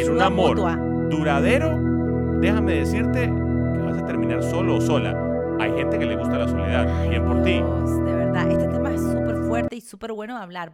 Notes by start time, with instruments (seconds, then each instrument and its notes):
Already playing: synth drone E2 B2, analog synth pad B3 E4 B4, singing bowl A4
2.06 singing bowl A4
2.85 analog synth pad D5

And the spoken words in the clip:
en un amor mutua. duradero, déjame decirte que vas a terminar solo o sola. Hay gente que le gusta la soledad, Ay, bien por ti. De verdad. Este tema es súper fuerte y súper bueno de hablar.